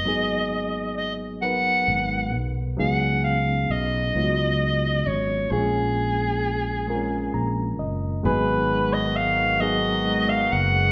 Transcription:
<<
  \new Staff \with { instrumentName = "Soprano saxophone" } { \time 6/8 \key gis \dorian \tempo 4. = 44 dis''4 dis''8 fis''4 r8 | fis''8 eis''8 dis''4. cis''8 | gis'2~ gis'8 r8 | b'8. dis''16 eis''8 dis''8. eis''16 fis''8 | }
  \new Staff \with { instrumentName = "Analog synth pad" } { \time 6/8 \key gis \dorian r2. | r2. | r2. | <fis gis gis' ais''>2. | }
  \new Staff \with { instrumentName = "Reed electric piano" } { \time 6/8 \key gis \dorian << { r2. | r2. | r2 ais''8 dis''8 | r2. | } \\ { <fis ais b dis' gis'>4 r8 <fis b dis' ais' b'>4 r8 | <fis b cis' dis' gis'>4 r8 <fis b cis' dis' eis' fis'>4 r8 | <gis ais bis cis' eis' gis'>4 r8 <gis ais bis cis' eis' ais'>4 r8 | <fis gis b dis' gis'>4 r8 <fis ais b dis' gis'>4 r8 | } >> }
  \new Staff \with { instrumentName = "Horn section" } { \time 6/8 \key gis \dorian r2. | r2. | r2. | <dis b fis'>2. | }
  \new Staff \with { instrumentName = "Fretless electric bass" } { \clef bass \time 6/8 \key gis \dorian gis,,2 gis,,8 b,,8 | cis,4 b,,8 cis,4 gis,,8 | ais,,2 ais,,8 fis,,8 | gis,,2~ gis,,8 fis,,8 | }
>>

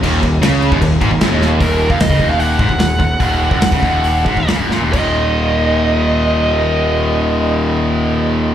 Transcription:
<<
  \new Staff \with { instrumentName = "Lead electric guitar" } { \time 4/4 \key ees \minor \tempo 4 = 139 r1 | bes'8. f''16 ees''8. f''16 ges''2~ | ges''2. r4 | ees''1~ |
ees''1 | }
  \new Staff \with { instrumentName = "Distorted electric guitar" } { \clef bass \time 4/4 \key ees \minor ees,8 ees,8 des8. ees,16 ees,8 aes,16 ees,16 ges,16 ees,8. | ees,8. ges,16 ees,16 des16 ees,4 aes,16 ees,16 ees,8 ees,8 | ees,8. ges,16 ees,16 des16 ees,4 aes,16 ees,16 des16 ges,16 bes,16 ees,16 | <ees, bes, ees>1~ |
<ees, bes, ees>1 | }
  \new Staff \with { instrumentName = "Distorted electric guitar" } { \clef bass \time 4/4 \key ees \minor ees,8 ees,8 des8. ees,16 ees,8 aes,16 ees,16 ges,16 ees,8. | ees,8. ges,16 ees,16 des16 ees,4 aes,16 ees,16 ees,8 ees,8 | ees,8. ges,16 ees,16 des16 ees,4 aes,16 ees,16 des16 ges,16 bes,16 ees,16 | <ees, bes, ees>1~ |
<ees, bes, ees>1 | }
  \new Staff \with { instrumentName = "Distorted electric guitar" } { \clef bass \time 4/4 \key ees \minor ees,8 ees,8 des8. ees,16 ees,8 aes,16 ees,16 ges,16 ees,8. | r1 | r1 | r1 |
r1 | }
  \new Staff \with { instrumentName = "Picked electric bass" } { \clef bass \time 4/4 \key ees \minor ees,,8 ees,,8 des,8. ees,,16 ees,,8 aes,,16 ees,,16 ges,,16 ees,,8. | ees,,8. ges,,16 ees,,16 des,16 ees,,4 aes,,16 ees,,16 ees,,8 ees,,8 | ees,,8. ges,,16 ees,,16 des,16 ees,,4 aes,,16 ees,,16 des,16 ges,,16 bes,,16 ees,,16 | ees,,1~ |
ees,,1 | }
  \new DrumStaff \with { instrumentName = "Drums" } \drummode { \time 4/4 <cymc bd>8 <cymc bd>8 <cymc sn>8 cymc16 bd16 <cymc bd>8 <cymc bd>16 bd16 <cymc sn>8 sn8 | <hho bd>8. bd16 <hho sn>16 bd16 bd8 hho8 bd16 bd16 <hho sn>8 bd8 | <hho bd>8. bd16 <hho sn>16 bd16 bd8 hho8 bd16 bd16 <hho sn>8 sn8 | <cymc bd>4 r4 r4 r4 |
r4 r4 r4 r4 | }
>>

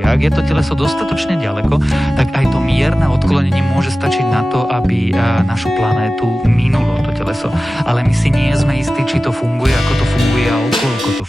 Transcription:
<<
  \new Staff \with { instrumentName = "Steel-string acoustic guitar" } { \time 3/4 \key a \mixolydian \tempo 4 = 112 r2. | r2. | r2. | r2. |
r2. | r2. | <g d' e' b'>4 <g d' e' b'>8 <d' e' b'>8 <g d' e' b'>8 <d' e' b'>8 | }
  \new Staff \with { instrumentName = "Steel-string acoustic guitar" } { \clef bass \time 3/4 \key a \mixolydian << { r8 cis'4 e'4. | r8 cis'4 e'4. | r8 cis'4 fis'4. | r8 cis'4 fis'4. |
r8 d'4 e'4.~ | e'8 d'4 e'4.~ | e'2. | } \\ { d,4 d4 d,4 | d,4 d4 d,4 | fis,4 fis4 cis4 | fis,4 fis4 cis4 |
a,4 d4 e,4 | a,4 d4 e,4 | r2. | } >> }
  \new Staff \with { instrumentName = "Fingered electric bass" } { \clef bass \time 3/4 \key a \mixolydian d,2 r4 | d,4. b,,8 a,,8 fis,,8 | fis,2 r4 | fis,2 r4 |
a,,2 r4 | a,,2 r4 | g,,2 r4 | }
  \new DrumStaff \with { instrumentName = "Drums" } \drummode { \time 3/4 r4 r4 r4 | r4 r4 r4 | r4 r4 r4 | r4 r4 r4 |
r4 r4 r4 | r4 r4 r4 | <cymc bd>4 cymr4 <cymr sn>8 cymr8 | }
>>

